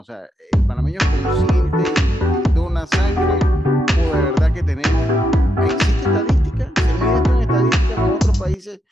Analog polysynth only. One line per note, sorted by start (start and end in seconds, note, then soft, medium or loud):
1.00 1.19 B3 medium
1.00 1.19 D4 medium
1.00 1.19 F#4 medium
1.00 1.20 A4 loud
1.24 1.46 B3 medium
1.24 1.46 D4 medium
1.24 1.46 F#4 medium
1.24 1.47 A4 medium
1.48 1.61 B3 loud
1.48 1.61 D4 medium
1.48 1.61 F#4 medium
1.48 1.61 A4 loud
1.73 2.18 B3 medium
1.73 2.18 D4 medium
1.73 2.19 F#4 medium
1.73 2.19 A4 medium
2.20 2.39 B3 medium
2.20 2.39 D4 medium
2.20 2.39 F#4 medium
2.20 2.40 G4 medium
2.93 3.11 B3 medium
2.93 3.11 D4 medium
2.93 3.11 F#4 medium
2.93 3.12 G4 loud
3.16 3.38 B3 medium
3.16 3.38 D4 medium
3.16 3.38 F#4 medium
3.16 3.39 G4 loud
3.41 3.53 B3 loud
3.41 3.53 D4 medium
3.41 3.53 F#4 medium
3.41 3.53 G4 loud
3.65 4.10 B3 medium
3.65 4.10 D4 medium
3.65 4.11 F#4 medium
3.65 4.11 G4 medium
4.13 4.31 B3 medium
4.13 4.31 D4 medium
4.13 4.32 F#4 medium
4.13 4.32 G4 medium
4.84 5.03 B3 medium
4.84 5.03 C#4 medium
4.84 5.03 E4 medium
4.84 5.04 G4 loud
5.09 5.30 B3 medium
5.09 5.30 C#4 medium
5.09 5.31 E4 medium
5.09 5.31 G4 loud
5.33 5.45 B3 medium
5.33 5.45 C#4 medium
5.33 5.45 E4 medium
5.33 5.45 G4 loud
5.57 6.02 B3 medium
5.57 6.03 C#4 medium
5.57 6.03 E4 medium
5.57 6.03 G4 medium
6.05 6.23 B3 medium
6.05 6.23 C#4 medium
6.05 6.24 E4 medium
6.05 6.24 G4 medium
6.77 6.95 A3 medium
6.77 6.95 C#4 medium
6.77 6.96 E4 medium
6.77 6.96 F#4 loud
7.01 7.22 A3 medium
7.01 7.23 C#4 medium
7.01 7.23 E4 medium
7.01 7.23 F#4 loud
7.25 7.37 A3 medium
7.25 7.37 C#4 medium
7.25 7.37 E4 medium
7.25 7.38 F#4 loud
7.49 7.94 A3 medium
7.49 7.94 C#4 medium
7.49 7.95 E4 medium
7.49 7.95 F#4 medium
7.97 8.15 A3 medium
7.97 8.15 C#4 medium
7.97 8.15 E4 medium
7.97 8.16 F#4 medium